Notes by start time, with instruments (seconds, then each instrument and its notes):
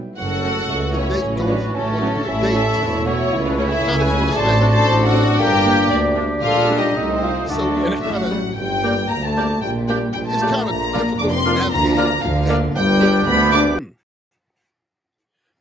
Already playing: viola section B3, violin section E5 G5
0.17 tuba F#1, double bass section F#1, cello section F#2, french horn section A3 C#4, violin section F#4 F#5, clarinet A4, flute A4, cor anglais C#5
0.43 viola section A3 C#4
0.69 cello section C#2, double bass section C#2, tuba C#2, bassoon A3
0.95 viola section A3 C#4, bassoon B3, violin section C#4 C#5, flute E4
1.21 double bass section A1, tuba A1, cello section A2, french horn section F#3, bassoon C#4, clarinet F#4
1.35 violin section B3 B4, flute D4
1.47 viola section F#3 C#4, bassoon D4
1.74 tuba A1, double bass section A1, cello section A2, violin section A3 A4, flute C#4, bassoon C#4
2.01 viola section F#3 C#4, bassoon B3
2.28 tuba A1, double bass section A1, cello section A2, french horn section A3 C#4, bassoon C#4, violin section E4 E5, clarinet A4, flute A4, cor anglais C#5
2.54 viola section A3 C#4, bassoon C#4
2.81 tuba E1, double bass section E1, cello section E2, bassoon E4
3.06 viola section A3 C#4, violin section C#4 C#5, flute E4, bassoon F#4
3.33 tuba C#2, double bass section C#2, cello section C#3, bassoon E4
3.46 violin section B3 B4, flute D4
3.58 viola section A3 C#4, violin section C#4 C#5, flute E4
3.67 violin section E4 E5, flute G#4
3.84 tuba C#2, double bass section C#2, cello section C#3
4.01 violin section G#4 G#5, flute B4
4.10 viola section A3 C#4
4.35 tuba A1, double bass section A1, cello section A2, french horn section C4 D4, bassoon D4, clarinet F#4, violin section A4 A5, flute C5, cor anglais D5
4.61 viola section C4 D4
4.70 violin section A4 A5, flute C5
4.87 double bass section A1, tuba A1, cello section A2, bassoon C4
5.05 violin section F#4 F#5, flute A4
5.13 viola section C4 D4
5.38 double bass section G1, tuba G1, cello section G2, french horn section A#3, bassoon A#3, violin section G4 G5, clarinet G4, flute A#4
5.65 viola section A#3 D4
5.90 tuba D2, cello section D2, double bass section D2, bassoon D4, violin section D4 D5, flute G4
6.16 viola section A#3 D4
6.42 tuba A#1, double bass section A#1, cello section A#2, french horn section G3 D4, bassoon D4, violin section F4 F5, flute A4, cor anglais D5
6.69 viola section G3 D4
6.78 violin section D#4 D#5, flute G4
6.96 tuba C2, double bass section C2, cello section C3, french horn section A3 D#4, bassoon D#4, clarinet A4, cor anglais D#5
7.13 violin section C4 C5, flute D#4
7.23 viola section A3 D#4, bassoon F4
7.49 double bass section D2, tuba D2, cello section D3, french horn section F#3 D4, violin section A3 A4, flute D4, clarinet F#4, bassoon F#4, cor anglais D5
7.76 viola section F#3 D4
8.02 double bass section A1, tuba A1, cello section A2, french horn section E3, viola section A3, violin section E5
8.17 french horn section F#3, violin section F#5
8.30 viola section G3
8.56 tuba G1, double bass section G1, cello section G2, french horn section G3, violin section G5
8.83 bassoon G3, viola section A#3 A#4, clarinet A#3, cor anglais D5, violin section D5, flute G6
9.09 double bass section D2, cello section D2, tuba D2, french horn section A#3, violin section A#5
9.23 french horn section A3, violin section A5
9.37 bassoon G3, viola section A#3 A#4, clarinet A#3, cor anglais D5, violin section D5, flute G6
9.62 tuba A#1, double bass section A#1, cello section A#2, french horn section G3, violin section G5
9.89 french horn section G3, bassoon A#3, viola section A#3 G4, clarinet D4, violin section D5 G5, cor anglais D5, flute G6
10.13 tuba A#1, double bass section A#1, cello section A#2, french horn section G3, violin section G5
10.27 french horn section A3, violin section A5
10.41 bassoon A#3, viola section A#3 G4, clarinet D4, cor anglais D5, violin section D5, flute G6
10.66 tuba A#1, double bass section A#1, cello section A#2, french horn section A#3, violin section A#5
10.93 bassoon A#3, viola section A#3 F4, clarinet D4, cor anglais D5, violin section D5, flute F6
11.19 tuba F1, double bass section F1, cello section F2, french horn section D4, violin section D6
11.31 french horn section C4, violin section C6
11.45 viola section A#3 F4, bassoon A#3, clarinet D4, cor anglais D5, violin section D5, flute F6
11.72 double bass section D2, tuba D2, cello section D3, french horn section A#3, violin section A#5
11.96 bassoon A#3, viola section A#3 F4, french horn section A#3, clarinet D4, violin section D5 A#5, cor anglais D5, flute F6
12.22 tuba D2, double bass section D2, cello section D3, french horn section F3, violin section F5
12.49 bassoon A#3, viola section A#3 F4, clarinet D4, violin section D5, cor anglais D5, flute F6
12.75 tuba G1, double bass section G1, cello section G2, french horn section G3, bassoon B3, clarinet D4, cor anglais D5, violin section G5, flute G6
13.00 viola section B3 G4, violin section D5
13.27 double bass section D2, tuba D2, cello section D2, french horn section B3, violin section B5
13.52 viola section B3 G4, french horn section D4, violin section D5 D6